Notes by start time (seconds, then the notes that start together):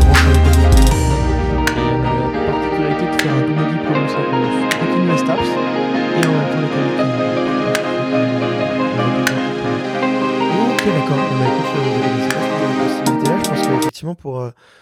Already playing: D#2 D#3 G3 G#3 C4 D#4 G4 G#4 D#5 G5
0.01 closed hi-hat
0.15 clap, closed hi-hat
0.24 G#3 C4 D#4 G4 C5
0.33 G#3 C4 D#4 G4 C5, closed hi-hat
0.43 G#3 C4 D#4 G4 G#4 C5 D#5 F5
0.53 C4 G4 G#4 D#5 A#5, closed hi-hat
0.62 G#3 C4 D#4 G4 F5
0.72 G#1, closed hi-hat
0.77 closed hi-hat
0.82 closed hi-hat
0.87 closed hi-hat
0.91 D#3 A#3 D#4 G4 A#4 D5 G5, crash, impact
1.09 A#3 D4 D#4 G4 A#4 D5
1.29 G4
1.38 A#3 D#4 G4
1.58 A#4
1.67 finger snap
1.76 A#3 D4 D#4 G4 A#4 D5
2.04 A#3 D4 D#4 G4 A#4 D#5
2.33 A#3 D4 D#4 G4 G#4 F5
2.53 A#4
2.61 A#3 D4 D#4 G4 D5
2.72 G4
2.90 A#3 D#4 G4
3.19 finger snap
3.28 A#3 D4 D#4 G4 D5
3.56 A#3 D4 D#4 G4 D#5
3.85 G#3 C4 D#4 F4 D5
3.95 C4 F4 G#4 A#4 C5 D#5 G#5
4.13 G#3 C4 D#4 F4 A#4 C5
4.33 A#4
4.42 G#3 C4 D#4 F4 C5
4.62 C5
4.71 finger snap
4.80 G#3 C4 D#4 F4 A#4 C5
5.08 G#3 C4 D#4 F4 C5
5.37 G#3 C4 D#4 F4 A#4 D5
5.57 C5
5.65 G#3 C4 D#4 F4 A#4
5.76 G#4
5.94 G#3 C4 D#4 F4 C5
6.23 finger snap
6.32 G#3 C4 D#4 F4 A#4
6.41 G#3 C4 D#4 F4 A#4
6.51 G#3 C4 D#4 F4 A#4
6.70 G#3 C4 D#4 F4 D5
6.99 G#3 C4 F4 G#4 D#5 G#5
7.17 G#3 C4 D#4 F4 C5 D#5
7.37 D5
7.46 G#3 C4 D#4 F4 D6
7.66 D#5
7.75 finger snap
7.84 G#3 C4 D#4 F4 C5 D#5
8.12 G#3 C4 D#4 F4 D5 D#5
8.41 G#3 C4 D#4 F4 D5 D#5
8.61 D#5
8.69 G#3 C4 D#4 F4 C5
8.80 C5
8.98 G#3 C4 D#4 F4 D5 D6
9.27 finger snap
9.36 G#3 C4 D#4 F4 C5
9.64 G#3 C4 D#4 F4 D5
9.84 C4 G4 G#4 D#5 G5
9.93 G#3 C4 D#4 G4 F5
10.03 C5
10.21 G#3 C4 D#4 G4 C5
10.41 A#4
10.49 G#3 C4 D#4 D#5 G5
10.69 C5
10.79 finger snap
10.88 G#3 C4 D#4 G4 C5
11.16 G#3 C4 D#4 G4 C5 D#5
11.44 G#3 C4 D#4 G4 A#4 F5
11.64 C5
11.73 G#3 C4 D#4 G4 C5
11.83 G#4
12.01 G#3 C4 D#4 G4 D#5 G5
12.30 finger snap, swell
12.39 G#3 C4 D#4 G4 C5
12.49 G#3 C4 D#4 G4 C5
12.59 G#3 C4 D#4 G4 C5
12.78 G#3 C4 D#4 G4 F5
13.06 D#3 A#3 D#4 G4 A#4 D5 G5, closed hi-hat, riser
13.25 A#3 D4 D#4 G4 A#4 D5, closed hi-hat
13.44 G3 G4, closed hi-hat
13.53 A#3 D#4 G4
13.63 closed hi-hat
13.73 A#3 A#4
13.82 closed hi-hat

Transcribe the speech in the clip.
rentré en école de kiné à Grenoble. Et on avait la particularité de faire un double diplôme, c'est-à-dire qu'on continuait STAPS, et en même temps l'école de kiné. Donc, euh, ce qui fait qu'on a, on a double diplôme. ok, d'accord. Ah, bah écoute, je, je connaissais pas cette mm. euh, possibilité-là. Je pense qu'effectivement, pour euh,